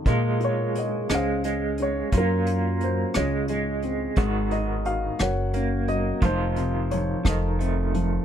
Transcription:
<<
  \new Staff \with { instrumentName = "Upright piano" } { \time 6/8 \key bes \minor \tempo 4. = 58 << { r8 des''8 ees''8 f''4 des''8 | bes'4 c''8 des''4 r8 | r8 ees''8 f''8 ges''4 ees''8 | c''4 des''8 ees''4 r8 | } \\ { r4. <aes' c''>4. | <des' f'>4. <f' aes'>4. | r4. <bes' des''>4. | ees'4. <a' c''>4. | } >> }
  \new Staff \with { instrumentName = "Upright piano" } { \clef bass \time 6/8 \key bes \minor bes8 f'8 aes'8 des'8 des'8 des'8 | ges8 ges8 ges8 des8 aes8 c'8 | aes8 ees'8 ges'8 ges8 des'8 ges8 | f8 c8 f8 f8 c'8 f8 | }
  \new Staff \with { instrumentName = "Clean electric guitar" } { \clef bass \time 6/8 \key bes \minor <aes f'>4. aes8 aes4 | <bes f'>4. aes8 aes4 | <ees ges'>4. r8 bes4 | <ees f'>4. ees8 a4 | }
  \new Staff \with { instrumentName = "Upright bass" } { \clef bass \time 6/8 \key bes \minor bes,4. des,4. | ges,4. des,4. | aes,,4. ges,,4. | f,,4. f,,4. | }
  \new DrumStaff \with { instrumentName = "Drums" } \drummode { \time 6/8 <hh bd>8 hh8 hh8 <hh ss>8 hh8 hh8 | <hh bd>8 hh8 hh8 <hh ss>8 hh8 hh8 | <hh bd>8 hh8 hh8 <hh ss>8 hh8 hh8 | <hh bd>8 hh8 hh8 <hh bd ss>8 hh8 hh8 | }
>>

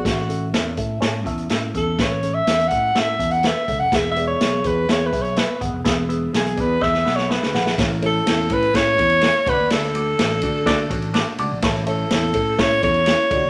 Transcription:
<<
  \new Staff \with { instrumentName = "Alto saxophone" } { \time 4/4 \key a \major \tempo 4 = 124 fis'4 r2 r8 a'8 | \tuplet 3/2 { cis''4 e''8~ e''8 fis''4 e''4 fis''8 e''4 fis''8 } | \tuplet 3/2 { e''8 e''8 cis''8~ } cis''8 b'8 \tuplet 3/2 { cis''8 b'8 cis''8 } b'8 r8 | r4 gis'8 b'8 \tuplet 3/2 { e''4 cis''8 } b'4 |
r8 a'4 b'8 cis''4. b'8 | a'2.~ a'8 r8 | r8 a'4. cis''8 cis''4. | }
  \new Staff \with { instrumentName = "Reed electric piano" } { \time 4/4 \key a \major <cis' a' e''>8 <cis' a' e''>8 <cis' a' e''>8 <cis' a' e''>8 <cis' a' cis''>8 <cis' a' e''>8 <cis' a' e''>8 <cis' a' e''>8 | <cis' a' b'>8 <cis' a' cis''>8 <cis' a' e''>8 <cis' a' e''>8 <cis' a' e''>8 <cis' a' e''>8 <cis' a' b'>8 <cis' a' e''>8 | <b gis' e''>8 <b gis' d''>8 <b gis' e''>8 <b gis' cis''>8 <b gis' e''>8 <b gis' e''>8 <b gis' e''>8 <b gis' fis''>8 | <b gis' e''>8 <b gis' e''>8 <b gis' e''>8 <b gis' d''>8 <b gis' e''>8 <b gis' fis''>8 <b gis' e''>8 <b gis' fis''>8 |
<a cis' e' cis''>8 <a cis' e' cis''>8 <a cis' e' cis''>8 <a cis' e' cis''>8 <a cis' e' cis''>8 <a cis' e' cis''>8 <a cis' e' cis''>8 <a d' fis' cis'' d''>8~ | <a d' fis' cis'' d''>8 <a d' fis' d''>8 <a d' fis' d''>8 <a d' fis' d''>8 <a d' fis' d''>8 <a d' fis' cis''>8 <a d' fis' d''>8 <a d' fis' d''>8 | <a cis' e' cis''>8 <a cis' e' cis''>8 <a cis' e' cis''>8 <a cis' e' a'>8 <a cis' e' cis''>8 <a cis' e' a'>8 <a cis' e' cis''>8 <a d' f' fis' d''>8 | }
  \new Staff \with { instrumentName = "Reed electric piano" } { \clef bass \time 4/4 \key a \major a,4. r2 r8 | a,4. r2 r8 | e4. r2 r8 | e4. r2 r8 |
a,4. r2 d8~ | d4 r2. | a,4. r2 d8 | }
  \new Staff \with { instrumentName = "Fingered electric bass" } { \clef bass \time 4/4 \key a \major a,,4 e,8 a,8 a,8 e,8 a,8 e,8 | a,,4 e,8 a,8 a,8 e,8. r16 cis,16 f,,16 | e,,4 b,,8 e,8 e,8 b,,8. r16 gis,,16 f,,16 | e,,4 b,,8 e,8 e,8 b,,8. d,16 bes,,8 |
a,,4 e,8 a,8 a,8 e,8. r16 d,16 dis,16 | d,4 a,,8 d8 d8 a,,8. r16 cis,16 bes,,16 | a,,4 e,8 a,8 a,8 e,8. r16 d,16 dis,16 | }
  \new DrumStaff \with { instrumentName = "Drums" } \drummode { \time 4/4 <hh bd sn>16 sn16 hh8 <hh sn>8 <hh bd>8 <hh sn>8 <hh bd>16 hh16 <hh sn>8 <hh bd>8 | <hh bd sn>8 hh8 <hh sn>16 hh16 <hh bd>8 <hh sn>8 <hh bd>16 hh16 <hh sn>8 <hh bd>8 | <hh bd sn>8 hh8 <hh sn>8 <hh bd>8 <hh sn>8 <hh bd>16 hh16 <hh sn>8 <hh bd>8 | <hh bd sn>8 hh8 <hh sn>16 hh16 <hh bd>8 <bd sn>16 sn16 sn16 sn16 sn16 sn16 sn16 sn16 |
<bd cymr sn>8 cymr8 <cymr sn>8 <bd cymr>16 cymr16 <bd cymr sn>8 <bd cymr>16 cymr16 <cymr sn>8 <bd cymr>8 | <cymr sn>16 sn16 cymr8 <cymr sn>8 <bd cymr>8 <bd cymr sn>8 <bd cymr>16 cymr16 <cymr sn>8 cymr8 | <bd cymr sn>16 sn16 cymr8 <cymr sn>8 <bd cymr>8 <bd cymr sn>8 <bd cymr>16 cymr16 <cymr sn>8 <bd cymr>8 | }
>>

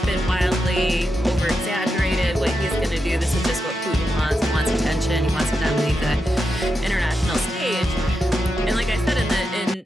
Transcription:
<<
  \new Staff \with { instrumentName = "Tine electric piano" } { \time 4/4 \key ees \minor \tempo 4 = 123 r8. <ges' des'' f''>16 r8 <ges' des'' f''>16 r2 r16 | r8. <aes' a' fes''>16 r8 <aes' a' fes''>16 r2 r16 | r8. <aes' a' fes''>16 r8 <aes' a' fes''>16 r4. r16 <aes' a' fes''>16 <aes' a' fes''>16 | r8. <ges' des'' f''>16 r8 <ges' des'' f''>16 r2 r16 |
r8. <ges' des'' f''>16 r8 <ges' des'' f''>16 r2 r16 | }
  \new Staff \with { instrumentName = "Ambient pad" } { \time 4/4 \key ees \minor <ges ees' des''>1 | <fes' a'>1~ | <fes' a'>1 | <ges f' des''>1~ |
<ges f' des''>1 | }
  \new Staff \with { instrumentName = "Distorted electric guitar" } { \clef bass \time 4/4 \key ees \minor ees8 ges16 r16 ges8 aes16 r4 ees16 ges4 | ges8 a16 r16 a8 ces'16 r4 ges16 a4 | ges8 a16 r16 a8 ces'16 r4 ges16 a4 | ees8 ges16 r16 ges8 aes16 r4 ees16 ges4 |
ees8 ges16 r16 ges8 aes16 r4 ees16 ges4 | }
  \new Staff \with { instrumentName = "Detuned saw bass" } { \clef bass \time 4/4 \key ees \minor ees,,8 r16 bes,,8 r16 ees,,8. bes,,8 r16 ees,,16 r8. | ges,,8 r16 des,8 r16 ges,,8. des,8 r16 ges,,16 r8. | ges,,8 r16 des,8 r16 ges,,8. des,8 r16 ges,,8 r8 | ees,,8 r16 bes,,8 r16 ees,,8. bes,,8 r16 ees,,16 r8. |
ees,,8 r16 bes,,8 r16 ees,,8. bes,,8 r16 ees,,16 r8. | }
  \new DrumStaff \with { instrumentName = "Drums" } \drummode { \time 4/4 <bd cymr tamb>16 <sn tamb>16 <bd cymr>16 <bd tamb>16 <hc cymr sn tamb>16 <bd tamb>16 cymr16 <sn tamb>16 <cymr tamb>16 tamb16 <cymr sn>16 <bd tamb>16 <hc cymr sn tamb>16 <sn tamb>16 cymr16 <cymr sn tamb>16 | <bd cymr tamb>16 <sn tamb>16 <bd cymr>16 <bd tamb>16 <hc cymr sn tamb>16 <sn tamb>16 cymr16 <sn tamb>16 <cymr tamb>16 tamb16 hho16 <bd tamb>16 <hc cymr sn tamb>16 <sn tamb>16 cymr16 <cymr tamb>16 | <bd cymr tamb>16 <sn tamb>16 <bd cymr>16 <bd tamb>16 <hc cymr sn tamb>16 <bd tamb>16 <cymr sn>32 <cymr sn>32 <cymr sn tamb>32 <cymr sn>32 <cymr tamb>16 tamb16 cymr16 <bd tamb>16 <hc cymr sn tamb>16 <cymr sn tamb>16 <cymr sn>16 <cymr sn tamb>16 | <bd cymr tamb>16 <sn tamb>16 <bd cymr>16 <bd tamb>16 <hc cymr sn tamb>16 <sn tamb>16 cymr16 <sn tamb>16 <cymr tamb>16 tamb16 hho16 <bd tamb>16 <hc cymr sn tamb>16 <sn tamb>16 cymr16 <cymr tamb>16 |
<bd cymr tamb>16 <sn tamb>16 <bd cymr>16 <bd tamb>16 <hc cymr sn tamb>16 <bd tamb>16 cymr16 <sn tamb>16 <cymr tamb>16 tamb16 <cymr sn>16 <bd tamb>16 <hc cymr sn tamb>16 <sn tamb>16 cymr16 <cymr sn tamb>16 | }
>>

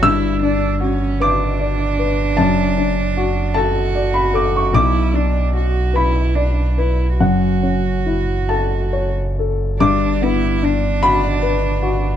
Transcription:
<<
  \new Staff \with { instrumentName = "Upright piano" } { \time 6/8 \key g \lydian \tempo 4. = 50 << { e'''4. d'''4. | a''4. a''8. b''16 d'''16 cis'''16 | d'''4. b''4. | fis''4. a''4. |
d'''4. b''4. | } \\ { g,8 d'8 fis'8 b'8 d''8 b'8 | fis,8 d'8 fis'8 a'8 d''8 a'8 | b,,8 d'8 fis'8 b'8 d''8 b'8 | fis,8 cis'8 e'8 a'8 cis''8 a'8 |
g,8 b8 d'8 fis'8 b'8 fis'8 | } >> }
  \new Staff \with { instrumentName = "Cello" } { \time 6/8 \key g \lydian e'8 d'8 cis'8 d'4.~ | d'4. fis'4. | e'8 d'8 fis'8 e'8 d'8 e'8 | fis'2~ fis'16 r8. |
d'8 e'8 d'2 | }
  \new Staff \with { instrumentName = "Sub bass" } { \clef bass \time 6/8 \key g \lydian g,,2. | fis,,2. | b,,2. | fis,,2. |
g,,2. | }
>>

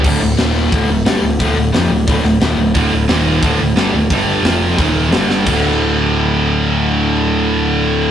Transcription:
<<
  \new Staff \with { instrumentName = "Distorted electric guitar" } { \clef bass \time 4/4 \key d \minor \tempo 4 = 177 <d, a, d>8 <d, a,>8 <ees, bes, ees>4 <d, a, d>8 <d, a,>8 <g, d g>8 <d, a,>8 | <d, a, d>8 <d, a,>8 <f, c f>8 <d, a,>8 <d, a, d>8 <d, a,>8 <ees, bes, ees>8 <d, a,>8 | <d, a, d>8 <d, a,>8 <ees, bes, ees>4 <d, a, d>8 <d, a,>8 <g, d g>8 <d, a,>8 | <g, d g>4 <f, c f>4 <ees, bes, ees>4 <g, d g>4 |
<d, a, d>1~ | <d, a, d>1 | }
  \new Staff \with { instrumentName = "Distorted electric guitar" } { \clef bass \time 4/4 \key d \minor r1 | r1 | <d, a, d>8 <d, a,>8 <ees, bes, ees>4 <d, a, d>8 <d, a,>8 <g, d g>8 <d, a,>8 | <g, d g>4 <f, c f>4 <ees, bes, ees>4 <g, d g>4 |
<d, a, d>1~ | <d, a, d>1 | }
  \new Staff \with { instrumentName = "Overdriven electric guitar" } { \clef bass \time 4/4 \key d \minor <d, a, d>8 <d, a,>8 <ees, bes, ees>4 <d, a, d>8 <d, a,>8 <g, d g>8 <d, a,>8 | <d, a, d>8 <d, a,>8 <f, c f>8 <d, a,>8 <d, a, d>8 <d, a,>8 <ees, bes, ees>8 <d, a,>8 | <d, a, d>8 <d, a,>8 <ees, bes, ees>4 <d, a, d>8 <d, a,>8 <g, d g>8 <d, a,>8 | <g, d g>4 <f, c f>4 <ees, bes, ees>4 <g, d g>4 |
<d, a, d>1~ | <d, a, d>1 | }
  \new Staff \with { instrumentName = "Picked electric bass" } { \clef bass \time 4/4 \key d \minor d,,8 d,,8 ees,,4 d,,8 d,,8 g,,8 d,,8 | d,,8 d,,8 f,,8 d,,8 d,,8 d,,8 ees,,8 d,,8 | d,,8 d,,8 ees,,4 d,,8 d,,8 g,,8 d,,8 | g,,4 f,,4 ees,,4 g,,4 |
d,,1~ | d,,1 | }
  \new DrumStaff \with { instrumentName = "Drums" } \drummode { \time 4/4 <cymc bd>4 <hho sn>4 <hho bd>4 <hho sn>4 | <hho bd>4 <hho sn>4 <hho bd>8 sn8 <hho sn>4 | <hho bd>4 <hho sn>4 <hho bd>4 <hho sn>4 | <hho bd>4 <hho sn>4 <hho bd>4 <hho sn>8 sn8 |
<cymc bd>4 r4 r4 r4 | r4 r4 r4 r4 | }
>>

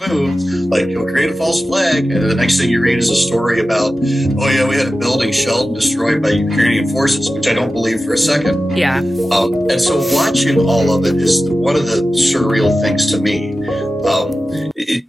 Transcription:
\new Staff \with { instrumentName = "Felt piano" } { \time 3/4 \key fis \major \tempo 4 = 86 << { r2. | r2. | r2. | r2 r8 b'8 |
cis''4. dis''8 cis''4 | ais'2 r4 | dis''4. cis''8 b'4 | } \\ { \tuplet 3/2 { fis,8 cis'8 eis'8 ais'8 cis''8 ais'8 eis'8 cis'8 cis8 } | \tuplet 3/2 { fis,8 cis'8 eis'8 ais'8 cis''8 ais'8 eis'8 cis'8 cis8 } | \tuplet 3/2 { gis,8 cis'8 dis'8 gis'8 cis''8 gis'8 dis'8 cis'8 dis8 } | \tuplet 3/2 { gis,8 cis'8 dis'8 gis'8 cis''8 gis'8 dis'8 cis'8 dis8 } |
\tuplet 3/2 { fis,8 cis'8 eis'8 ais'8 eis'8 ais'8 eis'8 cis'8 cis8 } | \tuplet 3/2 { fis,8 cis'8 eis'8 ais'8 eis'8 ais'8 eis'8 cis'8 cis8 } | \tuplet 3/2 { gis,8 cis'8 dis'8 gis'8 dis'8 gis'8 dis'8 cis'8 dis8 } | } >> }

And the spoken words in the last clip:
move. Like he'll create a false flag. And then the next thing you read is a story about, oh, yeah, we had a building shelled and destroyed by Ukrainian forces, which I don't believe for a second. Yeah. Um, and so watching all of it is the, one of the surreal things to me um, it,